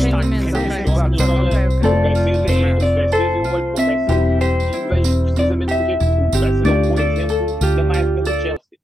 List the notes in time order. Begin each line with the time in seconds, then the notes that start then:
Already playing: C2 G3 C4 E4 G4 C5 D5
0.22 C4, tambourine
0.55 G4, tambourine
0.87 C2 E4, tambourine
1.18 C2 C4 C5, tambourine
1.51 C2 C4, tambourine
1.70 tambourine
1.81 F1 A3 C4 F4 A4 C5 D5, tambourine
2.15 F4, tambourine
2.34 tambourine
2.47 F1 C4 C5, tambourine
2.80 C4 D5, tambourine
3.12 A4 C5, tambourine
3.44 C2 F4, tambourine
3.76 C4 E5, tambourine
4.07 E1 G3 C4 E4 G4 C5, tambourine
4.41 G4 C5, tambourine
4.60 tambourine
4.73 E4, tambourine
4.92 E1
5.04 C4, tambourine
5.36 C4 D5, tambourine
5.68 G4 E5, tambourine
6.00 E1 E4, tambourine
6.33 G1 C4 G4, tambourine
6.63 D2 A3 D4 F4 D5, tambourine
6.68 D5
6.83 tambourine
6.96 A4 D5, tambourine
7.16 tambourine
7.29 A4, tambourine
7.48 tambourine
7.61 D2 F4 G4, tambourine
7.94 F4, tambourine
8.25 A4 D5, tambourine